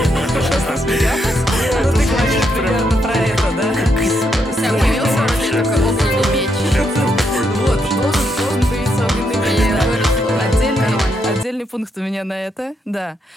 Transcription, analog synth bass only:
X:1
M:4/4
L:1/16
Q:1/4=126
K:Am
V:1 name="Analog synth bass" clef=bass
E,,2 E,,, E,,, E,, z E,,, E,,, E,, z E,,, E,,, E,,2 E,,, E,,, | A,,,2 A,, A,, A,,, z A,, A,, A,,, z A,, A,, A,,, z A,, A,, | A,,,2 A,, A,, A,,, z A,, A,, A,,, z A,, A,, A,,, z A,, A,, | G,,,2 G,, G,, G,,, z G,, G,, G,,, z G,, G,, G,,, z G,, G,, |
G,,,2 G,, G,, G,,, z G,, G,, G,,,2 G,, G,, G,,, z G,, G,, | A,,,2 A,, A,, A,,, z A,, A,, A,,, z A,, A,, A,,, z A,, A,, |]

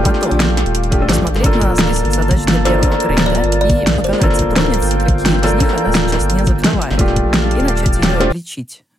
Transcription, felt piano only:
X:1
M:4/4
L:1/16
Q:1/4=173
K:Gm
V:1 name="Felt piano"
[A,DFG]8- [A,DFG]2 [A,DFG] [A,DFA] [A,DFG] z3 | [B,DFA]12- [B,DFA]2 [B,DFA]2 | [B,DFA]8- [B,DFA]3 z4 z | [B,DFA]12- [B,DFA]2 [B,DFA]2 |
[B,DFA]8- [B,DFA]3 z4 z | [A,DFG]12- [A,DFG]2 [A,DFG]2 |]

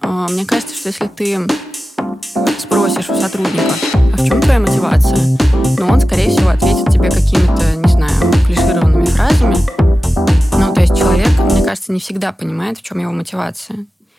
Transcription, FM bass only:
X:1
M:4/4
L:1/16
Q:"Swing 16ths" 1/4=123
K:C
V:1 name="FM bass" clef=bass
z16 | z16 | C,, z C, C,, C,, z C, z C,, C, C,2 C,, z C, z | G,, G,,, G,,, G,, G,, z G,,, z G,, G,,, G,,,2 G,, z G,,, z |
F,, z F,,, z F,, z F,,, z F,, F,,, F,,,2 F,, z F,,, z | E,, E,,, E,,, E,, E,, z E,,, z E,, E,,, E,,,2 E,, z E,,, z |]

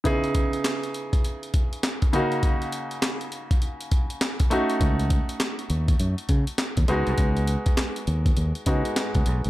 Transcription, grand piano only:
X:1
M:4/4
L:1/8
Q:"Swing 16ths" 1/4=101
K:C#m
V:1 name="Grand piano"
[C,B,DEG]6- [C,B,DEG] [C,^A,CDF]- | [C,^A,CDF]6- [C,A,CDF] [=A,CDF]- | [A,CDF]6- [A,CDF] [G,B,DF]- | [G,B,DF]4- [G,B,DF] [G,B,DF]3 |]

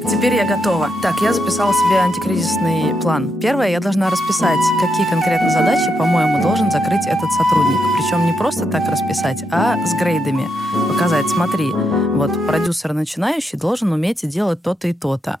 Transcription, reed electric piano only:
X:1
M:4/4
L:1/16
Q:"Swing 16ths" 1/4=76
K:A
V:1 name="Reed electric piano"
[F,,G,A,B,CE]4- [F,,G,A,B,CE] z [F,,A,B,CEG]4 z [F,,G,A,B,CE]3 [E,A,B,DF]2- | [E,A,B,DF]4 z2 [E,A,B,DF]4 z [E,A,B,DE] [D,A,=CEF]3 z | [=G,,F,A,B,D]4- [G,,F,A,B,D] z [G,,A,B,D=F^F]4 z [G,,F,A,B,D]4 z | [A,,G,B,CE]4- [A,,G,B,CE] z [A,,G,B,C=F^F]4 z [A,,G,B,CE] [E,,G,B,DF]3 z |]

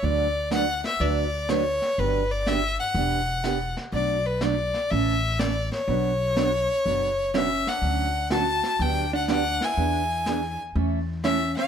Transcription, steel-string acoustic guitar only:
X:1
M:4/4
L:1/8
Q:"Swing" 1/4=123
K:D
V:1 name="Steel-string acoustic guitar"
[D,F,A,DFB] z [D,F,A,DFB] z [D,F,A,DFB] z [D,F,A,DFB] z | [D,F,B,DG] z [D,F,B,DG] z [E,B,DG] z [E,B,DG] z | [B,,F,A,DF] z [B,,F,A,DF] z [C,E,A,CA] z [C,E,A,CA] z | [B,,F,B,DFc] z [B,,F,B,DFc] z [B,,F,B,DFc] z [B,,F,B,DFc] z |
[D,F,A,CF] z [D,F,A,CF] z [D,F,B,DG] z [D,F,B,DG] z | [E,B,D^G] z [E,B,DG] z [E,A,CEA] z [E,A,CEA] z |]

